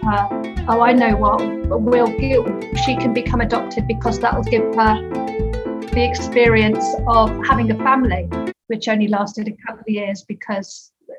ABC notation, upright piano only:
X:1
M:2/4
L:1/16
Q:1/4=112
K:Am
V:1 name="Upright piano"
z2 [A,CE] z3 [A,C^D] z | z2 [A,CE] z3 [A,CE] z | z2 [G,B,E] z3 [G,B,E] z | z2 [G,B,E] z3 [G,B,G] z |
z2 [A,CE] z3 [A,CE] z | z2 [A,CE] z3 [A,CE] z | z2 [G,B,E] z3 [G,B,E] z | z2 [A,CE] z3 [A,CE] z |]